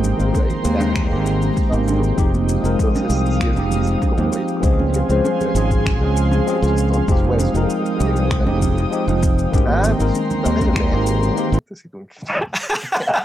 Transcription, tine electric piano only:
0.00 0.15 D#3 medium
0.00 0.16 G#3 medium
0.00 0.16 A#3 medium
0.00 0.17 C4 medium
0.00 0.17 G4 loud
0.17 0.61 D#3 medium
0.17 0.61 G#3 medium
0.17 0.62 A#3 medium
0.17 0.62 C4 medium
0.22 0.63 A#4 medium
0.63 1.07 D#3 medium
0.63 1.07 G#3 medium
0.63 1.08 A#3 medium
0.63 1.08 C4 medium
0.63 1.09 G4 medium
1.09 1.68 D#3 medium
1.09 1.68 G#3 medium
1.09 1.69 A#3 medium
1.09 1.69 C4 medium
1.13 1.70 G4 loud
1.70 2.14 D#3 medium
1.70 2.14 G#3 medium
1.70 2.15 A#3 medium
1.70 2.15 C4 medium
1.70 2.16 G4 medium
2.15 2.59 F3 loud
2.15 2.60 G#3 medium
2.15 2.61 C4 medium
2.15 2.61 D#4 medium
2.19 2.61 G4 loud
2.62 3.05 F3 medium
2.62 3.06 G#3 medium
2.62 3.06 C4 medium
2.62 3.07 D#4 medium
2.66 3.07 A#4 medium
3.08 3.52 F3 medium
3.08 3.52 G#3 medium
3.08 3.53 C4 medium
3.08 3.53 D#4 medium
3.12 3.54 G4 medium
3.55 4.13 F3 medium
3.55 4.14 G#3 medium
3.55 4.14 C4 medium
3.55 4.15 D#4 medium
3.59 4.15 G4 loud
4.16 4.59 F3 medium
4.16 4.60 G#3 medium
4.16 4.60 C4 medium
4.16 4.61 D#4 medium
4.20 4.61 G4 loud
4.62 5.05 F3 medium
4.62 5.06 G#3 medium
4.62 5.06 C4 medium
4.62 5.07 C#4 medium
4.62 5.07 G#4 loud
5.09 5.51 F3 medium
5.09 5.52 G#3 medium
5.09 5.52 C4 medium
5.09 5.52 C#4 medium
5.09 5.53 C5 medium
5.54 5.97 F3 medium
5.54 5.98 G#3 medium
5.54 5.98 C4 medium
5.54 5.99 C#4 medium
5.54 5.99 G#4 medium
6.01 6.44 F3 medium
6.01 6.44 G#3 medium
6.01 6.45 C4 medium
6.01 6.45 C#4 medium
6.05 6.46 G#4 loud
6.46 6.58 F3 loud
6.46 6.59 G#3 medium
6.46 6.59 C4 medium
6.46 6.60 C#4 medium
6.46 6.60 G#4 loud
6.62 7.05 F3 medium
6.62 7.05 G#3 medium
6.62 7.05 C4 medium
6.62 7.06 C#4 medium
6.62 7.06 F4 medium
7.08 7.51 F3 loud
7.08 7.51 G#3 medium
7.08 7.51 C4 medium
7.08 7.52 D#4 medium
7.12 7.53 G4 loud
7.54 7.96 F3 medium
7.54 7.97 G#3 medium
7.54 7.97 C4 medium
7.54 7.98 D#4 medium
7.54 7.98 A#4 medium
7.99 8.42 F3 medium
7.99 8.42 G#3 medium
7.99 8.43 C4 medium
7.99 8.43 D#4 medium
7.99 8.44 G4 medium
8.45 8.88 F3 medium
8.45 8.89 G#3 medium
8.45 8.89 C4 medium
8.45 8.90 D#4 medium
8.45 8.90 G4 loud
8.90 9.03 F3 medium
8.90 9.04 G#3 medium
8.90 9.04 C4 medium
8.90 9.05 D#4 medium
8.95 9.05 G4 loud
9.06 9.49 F3 medium
9.06 9.49 G#3 medium
9.06 9.50 C4 medium
9.06 9.50 D#4 medium
9.06 9.51 F4 medium
9.51 9.95 D#3 loud
9.51 9.95 G#3 medium
9.51 9.96 A#3 medium
9.51 9.96 C4 medium
9.51 9.97 G4 loud
9.98 10.41 D#3 medium
9.98 10.41 G#3 medium
9.98 10.42 A#3 medium
9.98 10.42 C4 medium
9.98 10.43 A#4 medium
10.44 10.87 D#3 medium
10.44 10.87 G#3 medium
10.44 10.88 A#3 medium
10.44 10.88 C4 medium
10.44 10.89 G4 medium
10.90 11.33 D#3 loud
10.90 11.34 G#3 medium
10.90 11.34 A#3 medium
10.90 11.35 C4 medium
10.90 11.35 G4 loud
11.35 11.48 D#3 medium
11.35 11.48 G#3 medium
11.35 11.49 A#3 medium
11.35 11.50 C4 medium
11.35 11.50 G4 loud
11.51 11.59 D#3 medium
11.51 11.59 G#3 medium
11.51 11.59 A#3 medium
11.51 11.59 C4 medium
11.51 11.59 F4 medium

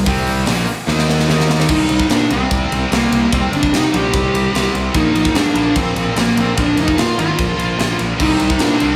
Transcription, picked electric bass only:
0.06 0.44 C2 medium
0.46 0.65 A#1 loud
0.87 1.25 D#2 loud
1.28 1.66 D#2 loud
1.69 1.82 C2 loud
1.90 2.03 C2 medium
2.10 2.23 A#2 loud
2.30 2.44 C2 medium
2.51 2.64 C2 medium
2.71 2.84 C2 loud
2.91 3.05 C2 loud
3.11 3.25 C2 medium
3.33 3.46 C2 medium
3.52 3.65 G1 medium
3.73 3.86 C3 loud
3.94 4.07 A#1 medium
4.14 4.27 C2 loud
4.34 4.47 C2 loud
4.53 4.67 C2 loud
4.74 4.87 C2 loud
4.94 5.08 A#1 loud
5.14 5.28 A#1 medium
5.34 5.48 G#2 loud
5.54 5.68 A#1 medium
5.76 5.89 A#1 loud
5.95 6.09 A#1 medium
6.16 6.30 A#1 medium
6.37 6.50 A#1 loud
6.58 6.71 A#1 loud
6.77 6.91 F1 medium
6.97 7.11 A#2 loud
7.17 7.31 G#1 medium
7.38 7.52 A#1 loud
7.58 7.71 A#1 loud
7.78 7.92 A#1 loud
7.99 8.12 A#1 loud
8.20 8.33 C2 loud
8.41 8.54 C2 medium
8.60 8.74 A#2 loud
8.81 8.95 C2 loud

